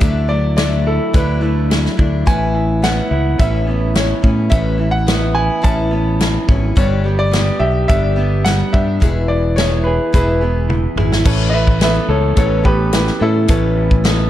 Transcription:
Already playing: E5
0.00 D2 D3 F#3 A3 D4 E4, kick, closed hi-hat
0.28 F#3 A3 D4 E4 D5
0.56 F#3 A3 D4 E4 D5, snare, closed hi-hat
0.86 E4 A4
1.13 D2 D3 F#3 A3 D4 E4 B4, kick, closed hi-hat
1.41 A3 D4 E4
1.70 F#3, snare, closed hi-hat
1.86 snare
1.97 D2 A3 D4 E4, kick
2.26 A1 A2 E3 B3 C#4 E4 G#5, kick, closed hi-hat
2.55 E3
2.82 E3 B3 C#4 F#5, snare, closed hi-hat
2.86 E4
3.11 C#2 E4
3.39 A1 A2 E3 B3 C#4 E4 E5, kick, closed hi-hat
3.67 B3 C#4 E4
3.71 B3
3.95 E3 C#5, snare, closed hi-hat
4.22 A2 B3 C#4 E4, kick
4.50 A1 A2 E3 B3 C#4 E4 E5, kick, closed hi-hat
4.78 E3 B3 C#4 E4
4.91 F#5
5.07 E3 B3 C#4 E4, snare, closed hi-hat
5.35 E4 G#5
5.62 A1 A2 E3 B3 C#4 E4 A5, kick, closed hi-hat
5.91 B3 C#4 E4
6.20 E3, snare, closed hi-hat
6.48 G#1 B3 C#4 E4, kick
6.76 G1 G2 D3 G3 B3 D4 G4 C#5, kick, closed hi-hat
7.04 G3 B3 D4 G4
7.19 D5
7.31 G3 B3 D4 G4, snare, closed hi-hat
7.59 B1 G4 E5
7.88 G1 G2 D3 G3 B3 D4 G4 E5, kick, closed hi-hat
8.16 G3 B3 D4 G4
8.45 G3 F#5, snare, closed hi-hat
8.73 G2 G3 B3 D4 G4 E5, kick
9.00 E1 E2 B2 E3 B3 E4 G#4, kick, closed hi-hat
9.28 E3 D5
9.56 E3 B3 E4 G#4 C#5, snare, closed hi-hat
9.84 G#4 B4
10.13 E1 E2 B2 E3 B3 E4 G#4 B4, kick, closed hi-hat
10.41 E3 B3 E4 G#4
10.69 E3, high tom
10.96 G#1 B3 E4 G#4, mid tom
11.00 E3
11.12 snare
11.24 A1 A2 E3 B3 C#4 A4 B4 C#5, kick, crash
11.50 E3 A4 D#5
11.54 B3 C#4 B4 E5
11.67 kick
11.80 E3 B3 C#4 A4 B4 E5, snare, closed hi-hat
12.08 C#2 A4 C#5
12.36 A1 A2 E3 B3 C#4 A4 C#5, kick, closed hi-hat
12.64 B3 C#4 G4 A4 B4, kick
12.93 E3 G4 B4, snare, closed hi-hat
13.07 snare
13.20 A2 B3 C#4 E4 A4
13.48 A1 A2 E3 B3 C#4 A4 B4 C#5, kick, closed hi-hat
13.77 E3
13.91 kick
14.04 E3 B3 C#4 A4, snare, closed hi-hat

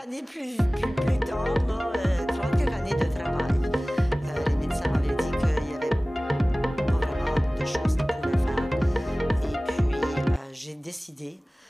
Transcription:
0.59 F1 F4, kick
0.73 G#4, djembe tone
0.83 C4, cross-stick
0.97 C2 C4 F4 G#4 C5 D#5, djembe slap, high conga
1.07 F4, kick, djembe tone, low conga
1.22 C4 F4 G#4 D#5, cross-stick
1.31 F1, djembe tone
1.46 A#4
1.56 kick, cross-stick
1.69 F1, djembe tone
1.80 F5
1.94 cross-stick, djembe tone
2.04 F1 F4, kick
2.19 C4 F4 G#4 F5
2.29 C4, cross-stick, djembe tone
2.43 C5, high conga
2.53 F1 F4, kick, djembe tone
2.67 cross-stick
2.90 C2 C4 F4 G#4 A#4 D#5, high conga, djembe tone
3.00 kick, cross-stick, low conga
3.15 C4 F4 G#4 D#5, djembe tone
3.25 F1 F5
3.40 cross-stick
3.49 F4, kick, high conga, djembe tone
3.64 F1 G#4
3.73 C4, cross-stick, djembe tone, high conga
3.88 C4 F4 G#4 C5 D#5
3.98 F1 F4, kick
4.12 cross-stick, djembe slap, djembe tone, high conga
4.22 C4 F4 G#4 D#5, high conga
4.36 A#4, djembe tone, low conga
4.46 F1, kick, cross-stick
4.70 F5, djembe tone
4.85 C2 C4 F4 G#4 D#5, cross-stick, djembe slap, high conga
4.94 F4, kick, djembe tone, low conga
5.09 C4 F4 G#4 D#5
5.19 F1 C4, cross-stick
5.33 C5, djembe tone
5.43 F4, kick
5.57 F1, cross-stick, djembe tone
5.82 A#4
5.91 F1, kick, cross-stick, djembe tone
6.06 C4 F4 G#4 F5
6.16 F5, djembe tone
6.30 cross-stick, high conga
6.40 F1 F4, kick
6.54 G#4, djembe tone
6.64 C4, cross-stick
6.78 C2 C4 F4 G#4 C5 D#5, djembe slap, djembe tone, high conga
6.88 F4, kick, low conga
7.02 C4 F4 G#4 D#5, cross-stick, djembe slap
7.12 F1, djembe tone
7.27 A#4
7.36 kick, cross-stick, djembe tone, high conga
7.51 F1
7.60 C5, high conga
7.74 C4 F4 G#4 D#5, cross-stick, djembe tone
7.85 F1 D#4, kick
7.99 D#5, djembe slap, high conga, djembe tone
8.09 F5, cross-stick, high conga
8.23 C4 F4 G#4 C5, low conga
8.33 F1 F4, kick
8.48 G#4, djembe tone
8.58 C4, cross-stick
8.71 C2 C4 F4 G#4 C5 D#5, djembe slap, high conga
8.82 F4, kick, djembe tone, low conga
8.96 C4 F4 G#4 D#5, cross-stick
9.06 F1, djembe tone
9.20 A#4
9.30 kick, cross-stick
9.44 F1, djembe tone
9.54 F5
9.68 cross-stick, djembe tone
9.79 F1 F4, kick
9.93 C4 F4 G#4 F5
10.02 C4, cross-stick, djembe tone
10.17 C5, high conga
10.27 F1 F4, kick, djembe tone

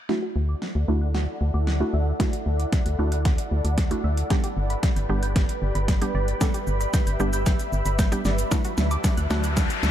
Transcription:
0.09 A3 D4 E4 F#4 A4 D5 F#5, snare
0.23 F#4
0.36 D2
0.49 D6
0.62 F#6, snare
0.75 D2 F#6
0.88 D2 A3 D4 E4 F#4 F#6
1.01 F#6
1.15 F#4, snare
1.41 D2
1.54 D2 D6
1.67 F#6, snare
1.80 A3 D4 E4 F#4 F#6
1.94 D2 E5
2.20 A3 D4 E4 F#4, kick, snare, closed hi-hat
2.33 F#4, closed hi-hat
2.46 D2
2.59 D6, closed hi-hat
2.72 F#6, kick, snare, closed hi-hat
2.86 D2 F#6, closed hi-hat
2.99 D2 A3 D4 E4 F#4 F#6
3.12 F#6, closed hi-hat
3.25 F#4, kick, snare, closed hi-hat
3.38 closed hi-hat
3.52 D2
3.65 D2 D6, closed hi-hat
3.78 F#6, kick, snare, closed hi-hat
3.91 A3 D4 E4 F#4 F#6, closed hi-hat
4.04 D2 E5
4.17 closed hi-hat
4.30 G3 B3 D4 G4 B4 B5, kick, snare, closed hi-hat
4.44 G4, closed hi-hat
4.57 G1
4.70 B5, closed hi-hat
4.83 G6, kick, snare, closed hi-hat
4.96 G1 G6, closed hi-hat
5.09 G1 G3 B3 D4 G4 G6
5.23 G6, closed hi-hat
5.36 G4, kick, snare, closed hi-hat
5.49 closed hi-hat
5.62 G1
5.75 G1 B5, closed hi-hat
5.88 G6, kick, snare, closed hi-hat
6.01 G3 B3 D4 G4 G6, closed hi-hat
6.15 G1 D5
6.28 closed hi-hat
6.41 G3 B3 D4 G4 A4 E5, kick, snare, closed hi-hat, shaker
6.54 G4, closed hi-hat, shaker
6.67 G1, shaker
6.81 B5, closed hi-hat, shaker
6.94 G6, kick, snare, closed hi-hat, shaker
7.07 G1 G6, closed hi-hat, shaker
7.20 G1 G3 B3 D4 G4 G6, shaker
7.33 G6, closed hi-hat, shaker
7.46 G4, kick, snare, closed hi-hat, shaker
7.59 closed hi-hat, shaker
7.73 G1, shaker
7.86 G1 B5, closed hi-hat, shaker
7.99 G6, kick, snare, closed hi-hat, shaker
8.12 G3 B3 D4 G4 G6, closed hi-hat, shaker
8.25 G1 D5, snare, shaker
8.38 closed hi-hat, shaker
8.51 F#3 A3 D4 E4 F#4 D5 E5 A5, kick, snare, closed hi-hat, riser, shaker
8.65 F#4, closed hi-hat, shaker
8.78 D2, snare, shaker
8.91 D6, closed hi-hat, shaker
9.04 F#6, kick, snare, closed hi-hat, shaker
9.17 D2 F#6, closed hi-hat, shaker
9.30 D2 F#3 A3 D4 F#4 F#6, snare, shaker
9.44 F#6, closed hi-hat, shaker
9.57 F#4, kick, snare, closed hi-hat, shaker
9.70 closed hi-hat, shaker
9.83 D2, snare, shaker

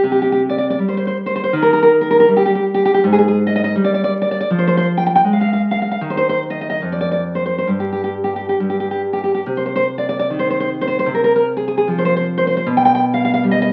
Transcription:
0.04 C3
0.12 G4
0.22 G4
0.32 G4
0.49 D5
0.58 D5
0.70 D5
0.79 G3
0.88 C5
0.97 C5
1.07 C5
1.26 C5
1.35 C5
1.44 C5
1.53 D#3
1.62 A#4
1.73 A#4
1.83 A#4
2.01 A#4
2.11 A#4
2.20 A#4
2.28 G3
2.37 G4
2.46 G4
2.55 G4
2.74 G4
2.85 G4
2.94 G4
3.04 G#2
3.13 G#4
3.19 G#4
3.28 G#4
3.47 D#5
3.56 D#5
3.64 D#5
3.75 G3
3.84 D5
3.94 D5
4.04 D5
4.22 D5
4.31 D5
4.41 D5
4.51 F3
4.59 C5
4.67 C5
4.77 C5
4.97 G5
5.06 G5
5.15 G5
5.25 G#3
5.33 F5
5.41 F5
5.53 F5
5.71 F5
5.82 F5
5.91 F5
6.01 D#3
6.10 C5
6.17 C5
6.29 C5
6.50 D#5
6.61 D#5
6.70 D#5
6.82 F2
6.92 D5
7.01 D5
7.12 D5
7.35 C5
7.46 C5
7.58 C5
7.67 G2
7.80 G4
7.93 G4
8.04 G4
8.24 G4
8.36 G4
8.49 G4
8.60 G2
8.70 G4
8.80 G4
8.91 G4
9.13 G4
9.24 G4
9.34 G4
9.46 C3
9.57 C5
9.66 C5
9.76 C5
9.98 D5
10.09 D5
10.19 D5
10.30 D#3
10.39 C5
10.50 C5
10.60 C5
10.81 C5
10.87 C5
10.99 C5
11.06 C3
11.14 A#4
11.24 A#4
11.36 A#4
11.57 G#4
11.68 G#4
11.78 G#4
11.88 F3
11.98 C5
12.05 C5
12.16 C5
12.38 C5
12.47 C5
12.57 C5
12.66 B2
12.77 G5
12.85 G5
12.95 G5
13.14 F5
13.25 F5
13.34 F5
13.43 G3
13.51 D#5
13.62 D#5

